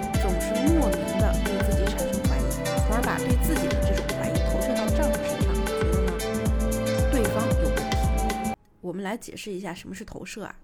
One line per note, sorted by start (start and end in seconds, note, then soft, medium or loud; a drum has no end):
0.00 0.12 A2 medium
0.00 0.12 E3 medium
0.00 0.16 A3 medium
0.00 0.10 C4 medium
0.00 0.12 D4 medium
0.00 0.10 G4 medium
0.00 0.15 A4 medium
0.00 0.16 C5 medium
0.00 0.16 D5 medium
0.00 0.16 E5 medium
0.00 0.16 F#5 medium
0.00 0.13 G5 loud
0.00 0.16 G5 medium
0.00 high conga medium
0.00 shaker soft
0.14 0.46 G3 medium
0.14 2.23 G3 medium
0.14 2.23 B3 medium
0.14 0.46 D4 medium
0.14 2.23 E4 medium
0.14 2.23 A4 medium
0.14 0.46 A4 medium
0.14 0.47 B4 medium
0.14 0.24 E5 loud
0.14 0.47 E5 medium
0.14 kick loud
0.14 low conga medium
0.14 shaker medium
0.23 0.31 G5 medium
0.28 0.69 E5 loud
0.28 high conga medium
0.28 shaker soft
0.41 shaker medium
0.55 1.28 G3 medium
0.55 1.28 D4 medium
0.55 1.28 A4 medium
0.55 1.29 B4 medium
0.55 1.29 G5 medium
0.55 shaker soft
0.67 1.04 D5 loud
0.67 kick medium
0.67 shaker medium
0.82 shaker medium
0.93 cross-stick medium
0.93 low conga medium
0.93 shaker loud
1.02 1.49 E5 loud
1.08 shaker medium
1.20 kick loud
1.20 low conga medium
1.20 shaker medium
1.33 high conga medium
1.33 shaker medium
1.45 2.10 G3 medium
1.45 2.10 D4 medium
1.45 2.10 A4 medium
1.45 2.10 B4 medium
1.45 2.01 D5 loud
1.45 2.11 G5 medium
1.45 cross-stick medium
1.45 shaker medium
1.60 kick medium
1.60 cross-stick medium
1.60 high conga medium
1.72 kick medium
1.72 low conga medium
1.72 shaker medium
1.86 cross-stick loud
1.86 high conga medium
1.86 shaker medium
1.99 2.51 C5 medium
1.99 shaker loud
2.13 high conga medium
2.13 shaker soft
2.24 2.57 C3 medium
2.24 4.33 E3 medium
2.24 2.57 C4 medium
2.24 6.15 C4 medium
2.24 4.33 D4 medium
2.24 4.33 B4 medium
2.24 2.57 B4 medium
2.24 2.57 D5 medium
2.24 2.57 E5 medium
2.24 kick loud
2.24 low conga medium
2.24 shaker medium
2.39 high conga medium
2.39 shaker soft
2.51 shaker medium
2.65 3.38 C3 medium
2.65 3.39 C4 medium
2.65 3.39 B4 medium
2.65 3.39 D5 medium
2.65 3.39 G5 medium
2.65 shaker soft
2.77 kick medium
2.77 shaker medium
2.92 shaker medium
3.03 cross-stick medium
3.03 low conga medium
3.03 shaker medium
3.18 shaker medium
3.30 kick loud
3.30 low conga medium
3.30 shaker medium
3.44 high conga medium
3.44 shaker medium
3.56 4.20 C3 medium
3.56 4.21 C4 medium
3.56 4.21 B4 medium
3.56 4.21 D5 medium
3.56 4.12 D5 loud
3.56 4.21 G5 medium
3.56 cross-stick medium
3.56 shaker medium
3.71 kick medium
3.71 cross-stick medium
3.71 snare medium
3.71 high conga medium
3.71 shaker soft
3.82 kick medium
3.82 low conga medium
3.82 shaker medium
3.97 cross-stick loud
3.97 snare medium
3.97 high conga medium
3.97 shaker medium
4.09 4.36 E5 medium
4.09 cross-stick loud
4.09 snare medium
4.09 shaker medium
4.24 high conga medium
4.24 shaker soft
4.35 4.67 A3 medium
4.35 6.17 A3 medium
4.35 8.52 D4 medium
4.35 6.17 G4 medium
4.35 4.67 G4 medium
4.35 6.18 A4 medium
4.35 4.68 B4 medium
4.35 4.68 C5 medium
4.35 4.68 D5 medium
4.35 4.91 E5 loud
4.35 kick loud
4.35 low conga medium
4.35 shaker medium
4.50 high conga medium
4.50 shaker soft
4.61 shaker medium
4.76 5.49 A3 medium
4.76 5.49 G4 medium
4.76 5.50 B4 medium
4.76 5.50 C5 medium
4.76 5.50 D5 medium
4.76 shaker soft
4.88 5.43 D5 medium
4.88 kick medium
4.88 shaker medium
5.03 shaker medium
5.14 cross-stick medium
5.14 low conga medium
5.14 shaker loud
5.29 shaker medium
5.41 5.67 G4 medium
5.41 kick loud
5.41 low conga medium
5.41 shaker medium
5.55 high conga medium
5.55 shaker medium
5.66 6.18 A3 medium
5.66 6.20 G4 medium
5.66 6.16 A4 loud
5.66 6.20 B4 medium
5.66 6.19 C5 medium
5.66 6.19 D5 medium
5.66 cross-stick medium
5.66 shaker medium
5.81 kick medium
5.81 cross-stick medium
5.81 high conga medium
5.93 kick medium
5.93 low conga medium
5.93 shaker medium
6.08 cross-stick loud
6.08 high conga medium
6.08 shaker medium
6.19 8.54 A2 medium
6.19 8.54 G3 medium
6.19 6.72 A3 medium
6.19 8.54 E4 medium
6.19 6.72 A4 medium
6.19 6.45 A4 medium
6.19 8.54 C5 medium
6.19 6.72 C5 medium
6.19 6.72 D5 medium
6.19 6.73 E5 medium
6.19 6.73 G5 medium
6.19 shaker medium
6.34 high conga medium
6.34 shaker soft
6.46 7.80 C5 loud
6.46 kick loud
6.46 low conga medium
6.46 shaker medium
6.60 high conga medium
6.60 shaker soft
6.72 shaker medium
6.86 7.60 A3 medium
6.86 7.60 A4 medium
6.86 7.60 C5 medium
6.86 7.60 D5 medium
6.86 7.60 E5 medium
6.86 6.93 F#5 medium
6.86 shaker soft
6.94 7.64 G5 medium
6.99 kick medium
6.99 shaker medium
7.13 shaker medium
7.24 cross-stick medium
7.24 low conga medium
7.24 shaker loud
7.39 shaker medium
7.51 kick loud
7.51 low conga medium
7.51 shaker medium
7.65 high conga medium
7.65 shaker medium
7.77 8.41 A3 medium
7.77 8.41 A4 medium
7.77 8.42 C5 medium
7.77 8.42 D5 medium
7.77 8.42 E5 medium
7.77 8.31 G5 loud
7.77 8.42 G5 medium
7.77 cross-stick loud
7.77 shaker medium
7.92 kick medium
7.92 snare medium
7.92 high conga medium
8.03 kick medium
8.03 low conga medium
8.03 shaker medium
8.18 high conga medium
8.18 shaker medium
8.30 8.54 G5 loud
8.30 cross-stick medium
8.30 snare medium
8.30 shaker loud
8.45 high conga medium
8.45 shaker soft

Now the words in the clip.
总是莫名的对自己产生怀疑，从而把对自己的这种怀疑投射到丈夫身上，觉得呢，对方有问题。我们来解释一下什么是投射啊？